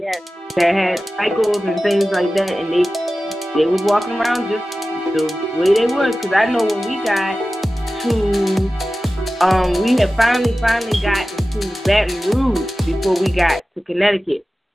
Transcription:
0.13 string section E4, closed hi-hat
0.27 closed hi-hat
0.35 string section G4
0.50 closed hi-hat
0.60 closed hi-hat
0.87 string section F#5
0.97 closed hi-hat
1.07 closed hi-hat
1.31 synth stab E4 F#4 G4 B4
1.44 closed hi-hat
1.54 closed hi-hat
1.67 synth stab E4 F#4 G4 E5
1.77 synth bell E5
1.91 closed hi-hat
2.01 synth bell D5, closed hi-hat
2.14 synth bell D5, closed hi-hat
2.24 synth stab E4 F#4 G4 B4
2.38 closed hi-hat
2.48 closed hi-hat
2.85 closed hi-hat
2.95 synth bell E5, closed hi-hat
3.08 synth bell D5, closed hi-hat
3.18 synth bell D5
3.31 closed hi-hat
3.42 closed hi-hat
3.55 synth stab E4 F#4 G4 D5
3.78 closed hi-hat
3.88 closed hi-hat
4.02 closed hi-hat
4.25 closed hi-hat
4.35 closed hi-hat
4.72 closed hi-hat
4.82 closed hi-hat
5.06 synth stab E4 F#4 G4 B4
5.19 closed hi-hat
5.29 closed hi-hat
5.42 synth stab E4 F#4 G4 E5
5.66 closed hi-hat
5.76 closed hi-hat
5.89 closed hi-hat
5.99 synth stab E4 F#4 G4 B4
6.13 closed hi-hat
6.23 closed hi-hat
6.59 closed hi-hat
6.70 closed hi-hat
6.83 closed hi-hat
7.06 closed hi-hat
7.17 closed hi-hat
7.40 synth stab E4 F#4 G4 A4
7.53 closed hi-hat
7.63 kick, closed hi-hat, maracas
7.77 closed hi-hat
7.87 closed hi-hat, maracas
8.00 snare, closed hi-hat, maracas
8.10 kick, snare, closed hi-hat, maracas
8.33 snare, closed hi-hat, maracas
8.47 snare, closed hi-hat, maracas
8.57 kick, closed hi-hat, maracas
8.80 synth stab E4 F#4 G4 B4, closed hi-hat, maracas
8.94 closed hi-hat, maracas
9.04 kick, snare, closed hi-hat, maracas
9.17 synth stab E4 F#4 G4 E5
9.27 synth bell E5, closed hi-hat, maracas
9.40 closed hi-hat, maracas
9.51 synth bell D5, kick, closed hi-hat, maracas
9.64 synth bell D5, closed hi-hat
9.74 synth stab E4 F#4 G4 B4, closed hi-hat, maracas
9.88 snare, closed hi-hat, maracas
9.98 kick, snare, closed hi-hat, open hi-hat, maracas
10.21 closed hi-hat, maracas
10.34 synth bell B4, closed hi-hat, maracas
10.44 synth bell B4, kick, closed hi-hat, maracas
10.58 closed hi-hat
10.68 closed hi-hat, maracas
10.81 closed hi-hat, maracas
10.91 kick, snare, closed hi-hat, maracas
11.05 synth stab E4 F#4 G4 D5
11.15 closed hi-hat, maracas
11.28 closed hi-hat, maracas
11.38 kick, closed hi-hat, maracas
11.52 closed hi-hat
11.62 closed hi-hat, maracas
11.75 snare, closed hi-hat, maracas
11.85 kick, snare, closed hi-hat, maracas
12.09 snare, closed hi-hat, maracas
12.22 snare, closed hi-hat, maracas
12.32 kick, closed hi-hat, maracas
12.55 synth stab E4 F#4 G4 B4, closed hi-hat, maracas
12.68 closed hi-hat, maracas
12.79 kick, snare, closed hi-hat, maracas
12.92 synth stab E4 F#4 G4 E5
13.02 closed hi-hat, maracas
13.16 closed hi-hat, maracas
13.25 kick, closed hi-hat, maracas
13.38 closed hi-hat
13.49 synth stab E4 F#4 G4 B4, snare, closed hi-hat, maracas

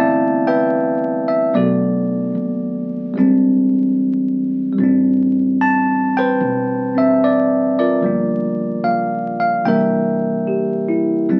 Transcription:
Already playing: upright bass G1, tine electric piano E3 G3 A3 B3 C4 D4 E4 D5 E5 F5 G5 A5
0.47 tine electric piano B4 E5 G5
1.28 tine electric piano E5
1.53 upright bass B1, tine electric piano F#3 A3 B3 D4 F#4 A4 D5
2.35 upright bass D#2
3.14 upright bass E2, tine electric piano G3 G#3 C4
3.19 tine electric piano D4
4.73 tine electric piano G3
4.78 upright bass A1, tine electric piano C4
4.84 tine electric piano D4
5.61 tine electric piano A5
6.17 tine electric piano B4 C5 G5
6.41 upright bass E1
6.95 tine electric piano C4 D4 E5
7.24 tine electric piano D5
7.79 tine electric piano F4 A#4 D5
8.01 upright bass G1, tine electric piano F3 G3 A#3
8.06 tine electric piano D4
8.84 upright bass C#2, tine electric piano F5
9.40 tine electric piano F5
9.65 upright bass C2, tine electric piano E3 G3 A#3 D4 A#4 E5 G5
10.47 tine electric piano G4
10.88 tine electric piano E4
11.29 upright bass F2, tine electric piano G3 A3 C4 D4

